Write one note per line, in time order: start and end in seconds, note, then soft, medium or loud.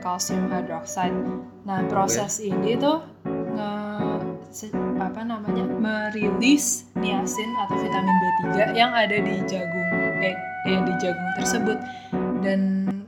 0.00 1.00 D5 medium
0.29 0.44 F#3 medium
0.29 0.45 B3 medium
0.29 0.45 D4 medium
0.29 0.45 F#4 loud
0.51 0.60 F#3 medium
0.51 0.59 B3 medium
0.51 0.59 D4 soft
0.51 0.59 F#4 medium
1.03 1.18 F#3 medium
1.03 1.19 B3 medium
1.03 1.19 D4 loud
1.03 1.19 F#4 medium
1.25 1.34 F#3 soft
1.25 1.34 B3 soft
1.25 1.33 D4 medium
1.25 1.33 F#4 medium
1.77 1.93 E3 medium
1.77 1.93 A3 medium
1.77 1.93 C#4 medium
1.77 1.93 F#4 medium
1.99 2.08 E3 medium
1.99 2.08 A3 medium
1.99 2.08 C#4 medium
1.99 2.07 F#4 medium
2.50 2.66 E3 medium
2.50 2.67 A3 medium
2.50 2.67 C#4 medium
2.50 2.67 F#4 loud
2.73 2.82 E3 medium
2.73 2.82 A3 medium
2.73 2.82 C#4 medium
2.73 2.81 F#4 medium
3.25 3.41 E3 medium
3.25 3.41 A3 medium
3.25 3.41 C#4 medium
3.25 3.41 F#4 medium
3.47 3.56 E3 medium
3.47 3.56 A3 medium
3.47 3.55 C#4 medium
3.47 3.55 F#4 medium
3.99 4.15 E3 medium
3.99 4.15 A3 medium
3.99 4.15 C#4 medium
3.99 4.15 F#4 medium
4.21 4.30 E3 soft
4.21 4.30 A3 medium
4.21 4.30 C#4 medium
4.21 4.29 F#4 medium
4.73 4.89 F#3 medium
4.73 4.89 B3 medium
4.73 4.89 D4 medium
4.73 4.90 F#4 medium
4.95 5.04 F#3 medium
4.95 5.04 B3 medium
4.95 5.04 D4 medium
4.95 5.04 F#4 medium
5.47 5.63 F#3 medium
5.47 5.63 B3 medium
5.47 5.63 D4 medium
5.47 5.63 F#4 medium
5.69 5.78 F#3 medium
5.69 5.78 B3 medium
5.69 5.78 D4 medium
5.69 5.78 F#4 medium
6.22 6.37 F#3 medium
6.22 6.37 B3 loud
6.22 6.38 D4 medium
6.22 6.38 F#4 medium
6.43 6.52 F#3 soft
6.43 6.52 B3 medium
6.43 6.52 D4 medium
6.43 6.52 F#4 medium
6.96 7.11 F#3 medium
6.96 7.11 B3 medium
6.96 7.12 D4 medium
6.96 7.12 F#4 medium
7.17 7.26 F#3 medium
7.17 7.26 B3 medium
7.17 7.26 D4 medium
7.17 7.26 F#4 medium
7.34 7.67 B5 loud
7.69 7.85 E3 medium
7.69 7.85 A3 medium
7.69 7.86 C#4 medium
7.69 7.86 F#4 loud
7.69 8.09 B5 loud
7.91 8.00 E3 medium
7.91 8.00 A3 medium
7.91 8.00 C#4 medium
7.91 8.00 F#4 medium
8.08 8.47 A5 loud
8.43 8.59 E3 loud
8.43 8.59 A3 loud
8.43 8.59 C#4 medium
8.43 8.59 F#4 medium
8.43 8.84 F#5 medium
8.65 8.74 E3 medium
8.65 8.74 A3 medium
8.65 8.74 C#4 medium
8.65 8.73 F#4 medium
8.82 9.55 E5 medium
9.17 9.33 E3 medium
9.17 9.33 A3 medium
9.17 9.33 C#4 medium
9.17 9.34 F#4 loud
9.39 9.48 E3 medium
9.39 9.48 A3 medium
9.39 9.48 C#4 medium
9.39 9.48 F#4 medium
9.56 10.31 E5 medium
9.91 10.07 E3 medium
9.91 10.07 A3 medium
9.91 10.08 C#4 medium
9.91 10.08 F#4 loud
10.13 10.23 E3 soft
10.13 10.22 A3 soft
10.13 10.22 C#4 medium
10.13 10.22 F#4 medium
10.30 12.51 F#5 loud
10.65 10.81 F#3 loud
10.65 10.81 B3 medium
10.65 10.81 D4 loud
10.65 10.81 F#4 loud
10.86 10.96 F#3 medium
10.86 10.95 B3 medium
10.86 10.95 D4 medium
10.86 10.95 F#4 medium
11.38 11.55 F#3 medium
11.38 11.55 B3 medium
11.38 11.55 D4 medium
11.38 11.55 F#4 medium
11.60 11.70 F#3 medium
11.60 11.70 B3 medium
11.60 11.69 D4 medium
11.60 11.69 F#4 medium
12.12 12.29 F#3 medium
12.12 12.29 B3 loud
12.12 12.29 D4 loud
12.12 12.29 F#4 loud
12.35 12.44 F#3 medium
12.35 12.44 B3 medium
12.35 12.44 D4 medium
12.35 12.43 F#4 medium
12.87 12.91 F#3 medium
12.87 12.91 B3 medium
12.87 12.91 D4 medium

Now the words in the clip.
calcium hydroxide. Nah, proses ini tuh nge se- apa namanya merilis niacin atau vitamin B3 yang ada di jagung eh, eh di jagung tersebut dan